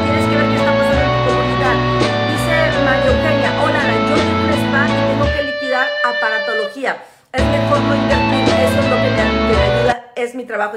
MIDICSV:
0, 0, Header, 1, 7, 480
1, 0, Start_track
1, 0, Key_signature, 3, "major"
1, 0, Tempo, 716846
1, 621, Time_signature, 6, 3, 24, 8
1, 6645, End_track
2, 0, Start_track
2, 0, Title_t, "Analog synth pad"
2, 0, Program_c, 0, 89
2, 4958, Note_on_c, 0, 85, 73
2, 4959, Note_on_c, 0, 71, 59
2, 4962, Note_on_c, 0, 81, 59
2, 6372, Note_off_c, 0, 85, 0
2, 6374, Note_off_c, 0, 81, 0
2, 6377, Note_on_c, 0, 78, 65
2, 6377, Note_on_c, 0, 86, 75
2, 6645, Note_off_c, 0, 71, 0
2, 6645, Note_off_c, 0, 78, 0
2, 6645, Note_off_c, 0, 86, 0
2, 6645, End_track
3, 0, Start_track
3, 0, Title_t, "Lead electric guitar"
3, 0, Program_c, 1, 29
3, 0, Note_on_c, 1, 69, 78
3, 396, Note_on_c, 1, 73, 73
3, 411, Note_off_c, 1, 69, 0
3, 635, Note_off_c, 1, 73, 0
3, 649, Note_on_c, 1, 66, 73
3, 1370, Note_on_c, 1, 74, 75
3, 1377, Note_off_c, 1, 66, 0
3, 1843, Note_off_c, 1, 74, 0
3, 1845, Note_on_c, 1, 73, 79
3, 2313, Note_off_c, 1, 73, 0
3, 2316, Note_on_c, 1, 71, 80
3, 2556, Note_off_c, 1, 71, 0
3, 2565, Note_on_c, 1, 69, 73
3, 3007, Note_off_c, 1, 69, 0
3, 3038, Note_on_c, 1, 71, 70
3, 3277, Note_off_c, 1, 71, 0
3, 3282, Note_on_c, 1, 73, 70
3, 3344, Note_off_c, 1, 73, 0
3, 3524, Note_on_c, 1, 74, 80
3, 4446, Note_off_c, 1, 74, 0
3, 5441, Note_on_c, 1, 81, 69
3, 5547, Note_off_c, 1, 81, 0
3, 5575, Note_on_c, 1, 79, 75
3, 5696, Note_off_c, 1, 79, 0
3, 5696, Note_on_c, 1, 76, 83
3, 5795, Note_off_c, 1, 76, 0
3, 5811, Note_on_c, 1, 72, 72
3, 5912, Note_off_c, 1, 72, 0
3, 5933, Note_on_c, 1, 76, 72
3, 6033, Note_off_c, 1, 76, 0
3, 6057, Note_on_c, 1, 72, 79
3, 6155, Note_off_c, 1, 72, 0
3, 6173, Note_on_c, 1, 69, 68
3, 6388, Note_off_c, 1, 69, 0
3, 6416, Note_on_c, 1, 71, 93
3, 6629, Note_off_c, 1, 71, 0
3, 6645, End_track
4, 0, Start_track
4, 0, Title_t, "Clean electric guitar"
4, 0, Program_c, 2, 27
4, 0, Note_on_c, 2, 57, 80
4, 0, Note_on_c, 2, 59, 85
4, 0, Note_on_c, 2, 64, 83
4, 0, Note_on_c, 2, 69, 86
4, 0, Note_on_c, 2, 73, 88
4, 368, Note_off_c, 2, 57, 0
4, 376, Note_on_c, 2, 57, 67
4, 378, Note_off_c, 2, 64, 0
4, 379, Note_off_c, 2, 69, 0
4, 380, Note_off_c, 2, 59, 0
4, 383, Note_on_c, 2, 59, 71
4, 385, Note_off_c, 2, 73, 0
4, 386, Note_on_c, 2, 64, 60
4, 387, Note_on_c, 2, 69, 68
4, 393, Note_on_c, 2, 73, 72
4, 604, Note_off_c, 2, 57, 0
4, 609, Note_off_c, 2, 64, 0
4, 609, Note_off_c, 2, 69, 0
4, 613, Note_off_c, 2, 73, 0
4, 619, Note_on_c, 2, 47, 92
4, 619, Note_on_c, 2, 54, 82
4, 620, Note_off_c, 2, 59, 0
4, 623, Note_on_c, 2, 59, 90
4, 629, Note_on_c, 2, 62, 85
4, 630, Note_on_c, 2, 66, 88
4, 634, Note_on_c, 2, 74, 96
4, 855, Note_off_c, 2, 47, 0
4, 858, Note_off_c, 2, 54, 0
4, 863, Note_on_c, 2, 47, 70
4, 865, Note_off_c, 2, 59, 0
4, 866, Note_off_c, 2, 62, 0
4, 866, Note_on_c, 2, 54, 71
4, 868, Note_on_c, 2, 59, 65
4, 869, Note_off_c, 2, 66, 0
4, 873, Note_off_c, 2, 74, 0
4, 874, Note_on_c, 2, 62, 75
4, 877, Note_on_c, 2, 66, 76
4, 881, Note_on_c, 2, 74, 66
4, 1087, Note_off_c, 2, 47, 0
4, 1095, Note_off_c, 2, 54, 0
4, 1095, Note_on_c, 2, 47, 75
4, 1102, Note_off_c, 2, 62, 0
4, 1103, Note_on_c, 2, 54, 73
4, 1105, Note_off_c, 2, 66, 0
4, 1106, Note_off_c, 2, 59, 0
4, 1107, Note_off_c, 2, 74, 0
4, 1108, Note_on_c, 2, 59, 74
4, 1110, Note_on_c, 2, 62, 75
4, 1113, Note_on_c, 2, 66, 81
4, 1115, Note_on_c, 2, 74, 75
4, 1337, Note_off_c, 2, 47, 0
4, 1345, Note_off_c, 2, 54, 0
4, 1345, Note_on_c, 2, 47, 76
4, 1351, Note_off_c, 2, 62, 0
4, 1352, Note_off_c, 2, 59, 0
4, 1353, Note_on_c, 2, 54, 88
4, 1354, Note_off_c, 2, 66, 0
4, 1354, Note_on_c, 2, 59, 80
4, 1357, Note_off_c, 2, 74, 0
4, 1359, Note_on_c, 2, 62, 90
4, 1362, Note_on_c, 2, 66, 92
4, 1366, Note_on_c, 2, 74, 86
4, 1821, Note_off_c, 2, 47, 0
4, 1825, Note_off_c, 2, 54, 0
4, 1829, Note_on_c, 2, 47, 69
4, 1833, Note_off_c, 2, 62, 0
4, 1833, Note_on_c, 2, 54, 74
4, 1835, Note_off_c, 2, 66, 0
4, 1836, Note_off_c, 2, 59, 0
4, 1838, Note_off_c, 2, 74, 0
4, 1839, Note_on_c, 2, 59, 81
4, 1841, Note_on_c, 2, 62, 67
4, 1843, Note_on_c, 2, 66, 77
4, 1846, Note_on_c, 2, 74, 74
4, 2051, Note_off_c, 2, 47, 0
4, 2053, Note_off_c, 2, 54, 0
4, 2057, Note_off_c, 2, 62, 0
4, 2058, Note_off_c, 2, 66, 0
4, 2060, Note_off_c, 2, 74, 0
4, 2065, Note_on_c, 2, 57, 83
4, 2066, Note_off_c, 2, 59, 0
4, 2069, Note_on_c, 2, 59, 100
4, 2073, Note_on_c, 2, 64, 85
4, 2077, Note_on_c, 2, 69, 93
4, 2079, Note_on_c, 2, 73, 97
4, 2302, Note_off_c, 2, 57, 0
4, 2308, Note_off_c, 2, 59, 0
4, 2310, Note_on_c, 2, 57, 74
4, 2314, Note_off_c, 2, 64, 0
4, 2316, Note_off_c, 2, 69, 0
4, 2316, Note_on_c, 2, 59, 73
4, 2319, Note_off_c, 2, 73, 0
4, 2322, Note_on_c, 2, 64, 83
4, 2324, Note_on_c, 2, 69, 73
4, 2327, Note_on_c, 2, 73, 74
4, 2542, Note_off_c, 2, 57, 0
4, 2547, Note_off_c, 2, 59, 0
4, 2550, Note_off_c, 2, 64, 0
4, 2550, Note_on_c, 2, 57, 67
4, 2554, Note_off_c, 2, 69, 0
4, 2555, Note_off_c, 2, 73, 0
4, 2555, Note_on_c, 2, 59, 69
4, 2558, Note_on_c, 2, 64, 77
4, 2562, Note_on_c, 2, 69, 80
4, 2563, Note_on_c, 2, 73, 82
4, 2777, Note_off_c, 2, 57, 0
4, 2780, Note_off_c, 2, 59, 0
4, 2785, Note_on_c, 2, 57, 88
4, 2786, Note_off_c, 2, 64, 0
4, 2788, Note_off_c, 2, 69, 0
4, 2788, Note_on_c, 2, 59, 96
4, 2794, Note_on_c, 2, 64, 85
4, 2796, Note_off_c, 2, 73, 0
4, 2797, Note_on_c, 2, 69, 86
4, 2804, Note_on_c, 2, 73, 88
4, 3259, Note_off_c, 2, 57, 0
4, 3262, Note_off_c, 2, 59, 0
4, 3265, Note_off_c, 2, 64, 0
4, 3267, Note_on_c, 2, 57, 69
4, 3270, Note_on_c, 2, 59, 67
4, 3273, Note_off_c, 2, 69, 0
4, 3273, Note_on_c, 2, 64, 69
4, 3274, Note_off_c, 2, 73, 0
4, 3281, Note_on_c, 2, 69, 73
4, 3283, Note_on_c, 2, 73, 76
4, 3491, Note_off_c, 2, 57, 0
4, 3492, Note_off_c, 2, 59, 0
4, 3494, Note_off_c, 2, 64, 0
4, 3498, Note_off_c, 2, 69, 0
4, 3498, Note_off_c, 2, 73, 0
4, 4946, Note_on_c, 2, 57, 83
4, 4952, Note_on_c, 2, 59, 85
4, 4957, Note_on_c, 2, 64, 94
4, 4957, Note_on_c, 2, 69, 95
4, 4958, Note_on_c, 2, 73, 110
4, 5174, Note_off_c, 2, 57, 0
4, 5180, Note_off_c, 2, 59, 0
4, 5180, Note_off_c, 2, 64, 0
4, 5182, Note_on_c, 2, 57, 72
4, 5183, Note_on_c, 2, 59, 75
4, 5187, Note_off_c, 2, 69, 0
4, 5188, Note_on_c, 2, 64, 71
4, 5189, Note_off_c, 2, 73, 0
4, 5195, Note_on_c, 2, 69, 72
4, 5197, Note_on_c, 2, 73, 83
4, 5411, Note_off_c, 2, 57, 0
4, 5419, Note_on_c, 2, 57, 74
4, 5420, Note_off_c, 2, 64, 0
4, 5421, Note_off_c, 2, 59, 0
4, 5422, Note_off_c, 2, 69, 0
4, 5424, Note_on_c, 2, 59, 75
4, 5427, Note_off_c, 2, 73, 0
4, 5428, Note_on_c, 2, 64, 84
4, 5430, Note_on_c, 2, 69, 91
4, 5435, Note_on_c, 2, 73, 80
4, 5654, Note_off_c, 2, 57, 0
4, 5660, Note_off_c, 2, 64, 0
4, 5662, Note_on_c, 2, 57, 93
4, 5663, Note_off_c, 2, 59, 0
4, 5665, Note_on_c, 2, 59, 79
4, 5667, Note_off_c, 2, 69, 0
4, 5668, Note_off_c, 2, 73, 0
4, 5668, Note_on_c, 2, 64, 87
4, 5675, Note_on_c, 2, 69, 83
4, 5676, Note_on_c, 2, 73, 103
4, 6122, Note_off_c, 2, 57, 0
4, 6131, Note_on_c, 2, 57, 79
4, 6134, Note_off_c, 2, 59, 0
4, 6134, Note_off_c, 2, 64, 0
4, 6136, Note_on_c, 2, 59, 69
4, 6139, Note_off_c, 2, 73, 0
4, 6141, Note_off_c, 2, 69, 0
4, 6142, Note_on_c, 2, 64, 71
4, 6147, Note_on_c, 2, 73, 75
4, 6149, Note_on_c, 2, 69, 85
4, 6360, Note_off_c, 2, 57, 0
4, 6365, Note_off_c, 2, 64, 0
4, 6368, Note_off_c, 2, 73, 0
4, 6369, Note_off_c, 2, 69, 0
4, 6372, Note_on_c, 2, 47, 82
4, 6378, Note_on_c, 2, 54, 89
4, 6380, Note_off_c, 2, 59, 0
4, 6383, Note_on_c, 2, 59, 94
4, 6385, Note_on_c, 2, 62, 93
4, 6385, Note_on_c, 2, 66, 104
4, 6392, Note_on_c, 2, 74, 99
4, 6608, Note_off_c, 2, 47, 0
4, 6612, Note_off_c, 2, 54, 0
4, 6616, Note_off_c, 2, 62, 0
4, 6616, Note_on_c, 2, 47, 78
4, 6620, Note_on_c, 2, 54, 74
4, 6622, Note_off_c, 2, 59, 0
4, 6622, Note_off_c, 2, 74, 0
4, 6624, Note_off_c, 2, 66, 0
4, 6624, Note_on_c, 2, 62, 78
4, 6645, Note_off_c, 2, 47, 0
4, 6645, Note_off_c, 2, 54, 0
4, 6645, Note_off_c, 2, 62, 0
4, 6645, End_track
5, 0, Start_track
5, 0, Title_t, "Overdriven electric guitar"
5, 0, Program_c, 3, 29
5, 0, Note_on_c, 3, 45, 77
5, 0, Note_on_c, 3, 52, 77
5, 0, Note_on_c, 3, 61, 76
5, 361, Note_off_c, 3, 45, 0
5, 367, Note_off_c, 3, 52, 0
5, 369, Note_on_c, 3, 45, 73
5, 375, Note_off_c, 3, 61, 0
5, 375, Note_on_c, 3, 52, 65
5, 383, Note_on_c, 3, 61, 76
5, 600, Note_off_c, 3, 45, 0
5, 604, Note_off_c, 3, 52, 0
5, 607, Note_off_c, 3, 61, 0
5, 2060, Note_on_c, 3, 45, 79
5, 2066, Note_on_c, 3, 52, 78
5, 2073, Note_on_c, 3, 61, 88
5, 2294, Note_off_c, 3, 45, 0
5, 2301, Note_off_c, 3, 52, 0
5, 2302, Note_on_c, 3, 45, 81
5, 2309, Note_on_c, 3, 52, 84
5, 2311, Note_off_c, 3, 61, 0
5, 2319, Note_on_c, 3, 61, 83
5, 2529, Note_off_c, 3, 45, 0
5, 2533, Note_off_c, 3, 52, 0
5, 2537, Note_on_c, 3, 45, 75
5, 2540, Note_off_c, 3, 61, 0
5, 2541, Note_on_c, 3, 52, 82
5, 2548, Note_on_c, 3, 61, 82
5, 2771, Note_off_c, 3, 45, 0
5, 2771, Note_off_c, 3, 52, 0
5, 2779, Note_off_c, 3, 61, 0
5, 2779, Note_on_c, 3, 45, 77
5, 2779, Note_on_c, 3, 52, 92
5, 2787, Note_on_c, 3, 61, 78
5, 3251, Note_off_c, 3, 45, 0
5, 3254, Note_off_c, 3, 52, 0
5, 3259, Note_on_c, 3, 45, 70
5, 3262, Note_on_c, 3, 52, 71
5, 3263, Note_off_c, 3, 61, 0
5, 3271, Note_on_c, 3, 61, 74
5, 3487, Note_off_c, 3, 45, 0
5, 3488, Note_off_c, 3, 52, 0
5, 3492, Note_off_c, 3, 61, 0
5, 4944, Note_on_c, 3, 45, 79
5, 4948, Note_on_c, 3, 52, 88
5, 4953, Note_on_c, 3, 61, 83
5, 5179, Note_off_c, 3, 45, 0
5, 5183, Note_off_c, 3, 52, 0
5, 5187, Note_on_c, 3, 45, 73
5, 5191, Note_off_c, 3, 61, 0
5, 5191, Note_on_c, 3, 52, 84
5, 5199, Note_on_c, 3, 61, 92
5, 5410, Note_off_c, 3, 45, 0
5, 5413, Note_off_c, 3, 52, 0
5, 5418, Note_on_c, 3, 45, 77
5, 5421, Note_on_c, 3, 52, 82
5, 5426, Note_off_c, 3, 61, 0
5, 5434, Note_on_c, 3, 61, 78
5, 5654, Note_off_c, 3, 45, 0
5, 5658, Note_off_c, 3, 52, 0
5, 5662, Note_on_c, 3, 45, 86
5, 5665, Note_off_c, 3, 61, 0
5, 5666, Note_on_c, 3, 52, 86
5, 5673, Note_on_c, 3, 61, 96
5, 6131, Note_off_c, 3, 45, 0
5, 6133, Note_off_c, 3, 52, 0
5, 6139, Note_on_c, 3, 45, 66
5, 6141, Note_on_c, 3, 52, 77
5, 6144, Note_off_c, 3, 61, 0
5, 6152, Note_on_c, 3, 61, 76
5, 6364, Note_off_c, 3, 45, 0
5, 6365, Note_off_c, 3, 52, 0
5, 6370, Note_off_c, 3, 61, 0
5, 6645, End_track
6, 0, Start_track
6, 0, Title_t, "Fingered electric bass"
6, 0, Program_c, 4, 33
6, 0, Note_on_c, 4, 42, 82
6, 135, Note_off_c, 4, 42, 0
6, 149, Note_on_c, 4, 33, 71
6, 375, Note_off_c, 4, 33, 0
6, 392, Note_on_c, 4, 33, 79
6, 617, Note_off_c, 4, 33, 0
6, 624, Note_on_c, 4, 35, 80
6, 852, Note_off_c, 4, 35, 0
6, 867, Note_on_c, 4, 35, 72
6, 1094, Note_off_c, 4, 35, 0
6, 1112, Note_on_c, 4, 35, 73
6, 1337, Note_off_c, 4, 35, 0
6, 1345, Note_on_c, 4, 45, 80
6, 1574, Note_off_c, 4, 45, 0
6, 1584, Note_on_c, 4, 35, 76
6, 1813, Note_off_c, 4, 35, 0
6, 1834, Note_on_c, 4, 35, 82
6, 2058, Note_off_c, 4, 35, 0
6, 2066, Note_on_c, 4, 33, 81
6, 2295, Note_off_c, 4, 33, 0
6, 2314, Note_on_c, 4, 33, 72
6, 2539, Note_off_c, 4, 33, 0
6, 2548, Note_on_c, 4, 33, 67
6, 2776, Note_off_c, 4, 33, 0
6, 2794, Note_on_c, 4, 42, 81
6, 3019, Note_off_c, 4, 42, 0
6, 3037, Note_on_c, 4, 33, 76
6, 3261, Note_off_c, 4, 33, 0
6, 3272, Note_on_c, 4, 33, 84
6, 3498, Note_off_c, 4, 33, 0
6, 4947, Note_on_c, 4, 33, 85
6, 5174, Note_off_c, 4, 33, 0
6, 5184, Note_on_c, 4, 33, 79
6, 5412, Note_off_c, 4, 33, 0
6, 5427, Note_on_c, 4, 33, 74
6, 5654, Note_off_c, 4, 33, 0
6, 5668, Note_on_c, 4, 42, 86
6, 5894, Note_off_c, 4, 42, 0
6, 5907, Note_on_c, 4, 33, 81
6, 6133, Note_off_c, 4, 33, 0
6, 6144, Note_on_c, 4, 37, 87
6, 6371, Note_off_c, 4, 37, 0
6, 6383, Note_on_c, 4, 35, 89
6, 6610, Note_off_c, 4, 35, 0
6, 6624, Note_on_c, 4, 35, 74
6, 6645, Note_off_c, 4, 35, 0
6, 6645, End_track
7, 0, Start_track
7, 0, Title_t, "Drums"
7, 140, Note_on_c, 9, 42, 54
7, 207, Note_off_c, 9, 42, 0
7, 381, Note_on_c, 9, 42, 56
7, 448, Note_off_c, 9, 42, 0
7, 617, Note_on_c, 9, 42, 68
7, 620, Note_on_c, 9, 36, 96
7, 684, Note_off_c, 9, 42, 0
7, 687, Note_off_c, 9, 36, 0
7, 862, Note_on_c, 9, 42, 60
7, 929, Note_off_c, 9, 42, 0
7, 1100, Note_on_c, 9, 42, 55
7, 1167, Note_off_c, 9, 42, 0
7, 1339, Note_on_c, 9, 42, 69
7, 1346, Note_on_c, 9, 38, 100
7, 1405, Note_off_c, 9, 42, 0
7, 1413, Note_off_c, 9, 38, 0
7, 1579, Note_on_c, 9, 42, 50
7, 1646, Note_off_c, 9, 42, 0
7, 1821, Note_on_c, 9, 42, 53
7, 1888, Note_off_c, 9, 42, 0
7, 2061, Note_on_c, 9, 42, 66
7, 2062, Note_on_c, 9, 36, 97
7, 2128, Note_off_c, 9, 42, 0
7, 2129, Note_off_c, 9, 36, 0
7, 2302, Note_on_c, 9, 42, 58
7, 2369, Note_off_c, 9, 42, 0
7, 2542, Note_on_c, 9, 42, 55
7, 2609, Note_off_c, 9, 42, 0
7, 2779, Note_on_c, 9, 42, 70
7, 2786, Note_on_c, 9, 38, 103
7, 2846, Note_off_c, 9, 42, 0
7, 2853, Note_off_c, 9, 38, 0
7, 3025, Note_on_c, 9, 42, 49
7, 3092, Note_off_c, 9, 42, 0
7, 3265, Note_on_c, 9, 42, 60
7, 3332, Note_off_c, 9, 42, 0
7, 3501, Note_on_c, 9, 49, 68
7, 3503, Note_on_c, 9, 36, 87
7, 3568, Note_off_c, 9, 49, 0
7, 3570, Note_off_c, 9, 36, 0
7, 4939, Note_on_c, 9, 42, 80
7, 4943, Note_on_c, 9, 36, 90
7, 5006, Note_off_c, 9, 42, 0
7, 5010, Note_off_c, 9, 36, 0
7, 5182, Note_on_c, 9, 42, 64
7, 5249, Note_off_c, 9, 42, 0
7, 5423, Note_on_c, 9, 36, 74
7, 5424, Note_on_c, 9, 42, 66
7, 5490, Note_off_c, 9, 36, 0
7, 5491, Note_off_c, 9, 42, 0
7, 5663, Note_on_c, 9, 42, 89
7, 5671, Note_on_c, 9, 38, 109
7, 5730, Note_off_c, 9, 42, 0
7, 5738, Note_off_c, 9, 38, 0
7, 5902, Note_on_c, 9, 42, 64
7, 5969, Note_off_c, 9, 42, 0
7, 6143, Note_on_c, 9, 42, 58
7, 6210, Note_off_c, 9, 42, 0
7, 6380, Note_on_c, 9, 42, 85
7, 6381, Note_on_c, 9, 36, 113
7, 6447, Note_off_c, 9, 42, 0
7, 6448, Note_off_c, 9, 36, 0
7, 6625, Note_on_c, 9, 42, 68
7, 6645, Note_off_c, 9, 42, 0
7, 6645, End_track
0, 0, End_of_file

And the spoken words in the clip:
Tienes que ver qué está pasando en tu comunidad. Dice María Eugenia, hola Ana, yo tengo un spa y tengo que liquidar aparatología. Es mejor no invertir, eso es lo que me, que me ayuda, es mi trabajo.